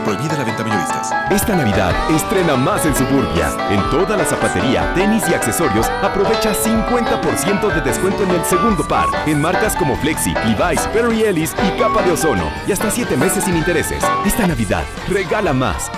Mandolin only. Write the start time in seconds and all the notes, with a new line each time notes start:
0.08 F#5
0.30 A5
0.49 B5
0.71 G#5
0.90 A5
1.12 G#5
1.30 G5
1.53 F#5
1.72 E5
1.94 D#5
2.13 D5
2.34 C#5
3.36 C#5
3.59 E5
3.78 D5
4.00 E5
4.19 F#5
4.41 G5
4.60 F#5
4.82 G5
5.01 A5
5.23 G5
5.42 F#5
5.64 A5
5.83 G5
6.05 F#5
6.24 E5
7.07 G5
7.29 F5
7.49 F#5
7.70 G5
7.89 A5
8.11 A#5
8.31 A5
8.52 D6
8.71 B5
8.93 C#6
9.12 A5
9.34 F#5
9.53 G5
9.76 A5
9.94 B5
10.16 A5
10.35 F#5
10.57 E5
11.79 C#6
11.98 B5
12.21 G5
12.39 A5
13.02 G5
13.21 F#5
13.43 A5
13.61 G5
13.84 A5
14.02 C#6
14.24 A#5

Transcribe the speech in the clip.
Prohibida la venta mayoristas. Esta Navidad estrena más en Suburbia. En toda la zapatería, tenis y accesorios, aprovecha 50% de descuento en el segundo par. En marcas como Flexi, Levi's, Perry Y capa de ozono. Y hasta 7 meses sin intereses. Esta Navidad, regala más.